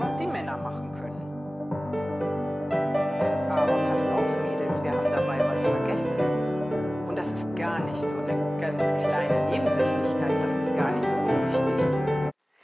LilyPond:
<<
  \new Staff \with { instrumentName = "Upright piano" } { \time 3/4 \key g \major \tempo 4 = 120 <g' g''>2 r4 | r8 a'8 <d' g' b'>4 <g' b' e''>8 d''8 | <g' c'' ees''>8. d''16 <ees' g' c''>8 b'16 g'16 a'4 | r8 b'16 d''16 c''8 d''16 b'16 <e' a' c''>8. b'16 |
<d' fis' b'>4 <d' fis' a'>4. r8 | r8 a'8 <d' g' b'>4 <g' b' e''>8 d''16 c''16 | <g' c'' ees''>8 c''16 d''16 <ees' g' c''>8 b'8 a'8. b'16 | a'16 fis'16 g'8 <c' e' a'>8 c''16 a'16 b'16 g'16 a'8 | }
  \new Staff \with { instrumentName = "Upright piano" } { \clef bass \time 3/4 \key g \major <g,, g,>16 b16 g16 d'16 d16 b16 g16 d'16 d16 b16 g16 d'16 | <g,, g,>16 b16 g16 d'16 d16 b16 g16 d'16 d16 b16 g16 d'16 | <g,, g,>16 c'16 g16 ees'16 ees16 c'16 g16 ees'16 ees16 c'16 g16 ees'16 | <g,, g,>16 b16 g16 d'16 d16 b16 g16 d'16 c,16 a16 e16 e'16 |
d,16 a16 fis16 d'16 a,16 a16 fis16 d'16 a,16 a16 fis16 d'16 | <g,, g,>16 d'16 g16 d'16 d16 d'16 g16 d'16 d16 d'16 g16 d'16 | <g,, g,>16 c'16 g16 ees16 g16 c'16 g16 ees16 g16 c'16 g16 ees16 | <g,, g,>16 b16 g16 d'16 c,16 e16 c16 c'16 d,16 fis16 d16 c'16 | }
>>